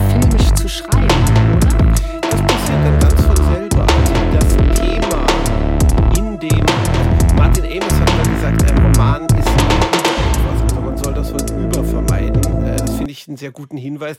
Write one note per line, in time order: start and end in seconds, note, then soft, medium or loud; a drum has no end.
0.00 0.56 G1 medium
0.00 10.15 E4 medium
0.00 10.15 E5 medium
0.22 kick loud
0.22 closed hi-hat medium
0.31 closed hi-hat soft
0.40 kick loud
0.57 closed hi-hat medium
0.92 1.08 G1 medium
0.92 closed hi-hat medium
0.92 mid tom medium
1.10 1.26 E1 medium
1.10 snare loud
1.18 mid tom medium
1.27 1.96 A1 loud
1.27 closed hi-hat medium
1.36 snare soft
1.36 mid tom soft
1.53 kick medium
1.62 kick loud
1.62 closed hi-hat medium
1.70 closed hi-hat soft
1.79 kick loud
1.97 closed hi-hat medium
2.23 snare soft
2.31 2.66 G1 medium
2.31 closed hi-hat medium
2.49 snare loud
2.66 3.53 D2 medium
2.66 closed hi-hat medium
2.66 mid tom soft
3.01 kick loud
3.01 closed hi-hat medium
3.10 closed hi-hat soft
3.19 kick loud
3.36 closed hi-hat medium
3.71 3.87 G1 medium
3.71 kick medium
3.71 closed hi-hat medium
3.71 mid tom medium
3.74 mid tom medium
3.77 mid tom soft
3.80 mid tom soft
3.83 mid tom soft
3.86 4.08 D2 medium
3.86 snare loud
3.86 mid tom soft
3.97 mid tom medium
4.06 4.52 E1 medium
4.06 closed hi-hat medium
4.15 snare soft
4.15 mid tom soft
4.33 kick medium
4.41 kick loud
4.41 closed hi-hat medium
4.50 4.58 G1 medium
4.50 closed hi-hat soft
4.59 5.01 E1 loud
4.59 kick loud
4.76 closed hi-hat medium
5.02 snare soft
5.11 6.15 D1 medium
5.11 closed hi-hat medium
5.28 snare loud
5.46 closed hi-hat medium
5.46 mid tom soft
5.80 kick loud
5.80 closed hi-hat medium
5.89 closed hi-hat soft
5.98 kick loud
6.15 closed hi-hat medium
6.50 6.66 D1 medium
6.50 closed hi-hat medium
6.50 mid tom medium
6.67 6.84 B1 medium
6.67 snare loud
6.76 mid tom medium
6.85 7.54 E1 loud
6.85 closed hi-hat medium
6.94 snare soft
6.94 mid tom soft
7.11 kick medium
7.20 kick loud
7.20 closed hi-hat medium
7.29 closed hi-hat soft
7.37 kick loud
7.55 closed hi-hat medium
7.81 snare soft
7.90 8.24 D1 medium
7.90 closed hi-hat medium
8.07 snare loud
8.24 9.11 A1 medium
8.24 closed hi-hat medium
8.24 mid tom soft
8.59 kick loud
8.59 closed hi-hat medium
8.68 closed hi-hat soft
8.77 kick loud
8.94 closed hi-hat medium
9.29 9.45 D1 medium
9.29 closed hi-hat medium
9.29 mid tom medium
9.46 9.64 A1 medium
9.46 snare medium
9.55 snare medium
9.55 mid tom medium
9.60 closed hi-hat medium
9.64 9.82 D1 medium
9.70 snare medium
9.70 mid tom soft
9.82 snare medium
9.93 snare loud
9.99 closed hi-hat medium
10.05 snare loud
10.05 closed hi-hat soft
10.16 13.06 A1 medium
10.16 13.06 A3 medium
10.16 13.06 C4 medium
10.16 13.06 E4 medium
10.16 12.93 E4 medium
10.16 13.06 C5 medium
10.16 13.06 E5 medium
10.16 impact medium
10.34 closed hi-hat medium
10.69 closed hi-hat medium
11.04 closed hi-hat medium
11.04 mid tom soft
11.39 closed hi-hat medium
11.48 closed hi-hat soft
11.73 closed hi-hat medium
12.08 closed hi-hat medium
12.08 mid tom medium
12.34 mid tom medium
12.43 closed hi-hat medium
12.52 mid tom soft
12.78 closed hi-hat medium
12.87 closed hi-hat soft